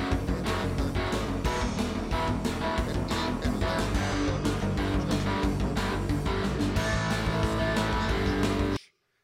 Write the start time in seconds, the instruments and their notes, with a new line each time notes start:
Already playing: overdriven electric guitar F#2 C#3 F#3
0.11 picked electric bass F#1, overdriven electric guitar F#2 C#3, kick, open hi-hat
0.28 picked electric bass B1, overdriven electric guitar F#2 C#3, kick
0.44 picked electric bass F#1, overdriven electric guitar F#2 C#3 F#3, snare, open hi-hat
0.62 picked electric bass F#1, overdriven electric guitar F#2 C#3
0.78 picked electric bass F#1, overdriven electric guitar F#2 C#3, kick, open hi-hat
0.95 picked electric bass F#1, overdriven electric guitar F#2 C#3 F#3, kick
1.12 picked electric bass A1, overdriven electric guitar F#2 C#3, snare, open hi-hat
1.28 picked electric bass F#1, overdriven electric guitar F#2 C#3
1.44 picked electric bass E1, overdriven electric guitar E2 B2 E3, kick, crash
1.61 picked electric bass E1, overdriven electric guitar E2 B2, kick
1.77 picked electric bass E1, overdriven electric guitar E2 B2, snare, open hi-hat
1.95 picked electric bass E1, overdriven electric guitar E2 B2
2.11 picked electric bass E1, overdriven electric guitar E2 B2 E3, kick, open hi-hat
2.28 picked electric bass A1, overdriven electric guitar E2 B2, kick
2.44 picked electric bass E1, overdriven electric guitar E2 B2, snare, open hi-hat
2.61 overdriven electric guitar E2 B2 E3
2.78 picked electric bass E1, overdriven electric guitar E2 B2, kick, open hi-hat
2.94 picked electric bass A1, overdriven electric guitar E2 B2, kick
3.10 picked electric bass E1, overdriven electric guitar E2 B2 E3, snare, open hi-hat
3.27 picked electric bass E1, overdriven electric guitar E2 B2
3.45 picked electric bass E1, overdriven electric guitar E2 B2, kick, open hi-hat
3.61 picked electric bass E1, overdriven electric guitar E2 B2 E3, kick
3.78 picked electric bass G#1, overdriven electric guitar E2 B2, snare, open hi-hat
3.94 picked electric bass G1, overdriven electric guitar G2 D3 G3, kick, crash
4.11 picked electric bass G1, overdriven electric guitar G2 D3 G3
4.28 picked electric bass G1, overdriven electric guitar G2 D3, kick
4.44 picked electric bass G1, overdriven electric guitar G2 D3, snare, open hi-hat
4.61 picked electric bass G1, overdriven electric guitar G2 D3
4.77 picked electric bass G1, overdriven electric guitar G2 D3 G3, kick, open hi-hat
4.94 picked electric bass B1, overdriven electric guitar G2 D3, kick
5.10 picked electric bass G1, overdriven electric guitar G2 D3, snare, open hi-hat
5.26 overdriven electric guitar G2 D3 G3
5.43 picked electric bass G1, overdriven electric guitar G2 D3, kick, open hi-hat
5.60 picked electric bass B1, overdriven electric guitar G2 D3, kick
5.76 picked electric bass G1, overdriven electric guitar G2 D3 G3, snare, open hi-hat
5.93 picked electric bass G1, overdriven electric guitar G2 D3
6.09 picked electric bass G1, overdriven electric guitar G2 D3, kick, open hi-hat
6.26 picked electric bass G1, overdriven electric guitar G2 D3 G3, kick
6.43 picked electric bass B1, overdriven electric guitar G2 D3, snare
6.60 picked electric bass G1, overdriven electric guitar G2 D3, snare
6.75 picked electric bass A1, overdriven electric guitar A2 E3 A3, kick, crash
6.93 picked electric bass A1, kick
7.10 picked electric bass A1, snare, open hi-hat
7.26 picked electric bass A1, kick
7.43 picked electric bass A1, kick, open hi-hat
7.59 picked electric bass A1, overdriven electric guitar A2 E3 A3
7.75 picked electric bass A1, overdriven electric guitar A2 E3 A3, snare, open hi-hat
7.93 picked electric bass F#1, kick
8.08 picked electric bass G1, overdriven electric guitar G2 D3 G3, kick, open hi-hat
8.26 picked electric bass G1, kick
8.43 picked electric bass G1, snare, open hi-hat
8.59 picked electric bass G1, kick